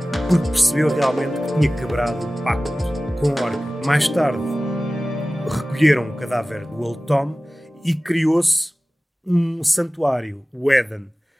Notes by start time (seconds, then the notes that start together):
Already playing: C3 F3 A#3 A4 D5
0.01 shaker
0.12 A#3 D4 F4 A4, kick, clap
0.16 C5
0.29 high bongo, shaker
0.41 A#3 D4 F4 A4 C5, kick, shaker
0.60 shaker
0.86 A#3 D4 F4 A4 C5, shaker
1.02 clap, shaker
1.18 high bongo, shaker
1.30 A#3 D4 F4 A4 C5
1.48 shaker
1.60 A#3 D4 F4 A4 C5, kick, shaker
1.77 shaker
1.90 kick, high bongo
2.04 A#3 D4 F4 A4 C5, shaker
2.21 shaker
2.37 shaker
2.48 A#3 D4 F4 A4 C5, kick
2.65 high bongo, shaker
2.78 A#3 D4 F4 A4 C5, kick, shaker
2.95 shaker
3.08 kick
3.24 shaker
3.36 A#3 D4 F4 A4 C5, clap, shaker
3.53 high bongo, shaker
3.83 shaker
3.90 A#3 D4
3.96 C3 D#3 G3 A#3 D#4 G4 D5
4.02 C5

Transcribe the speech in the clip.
Porque percebeu realmente que tinha quebrado o pacto com a orca. Mais tarde, recolheram o cadáver do Old Tom e criou-se um santuário, o Eden,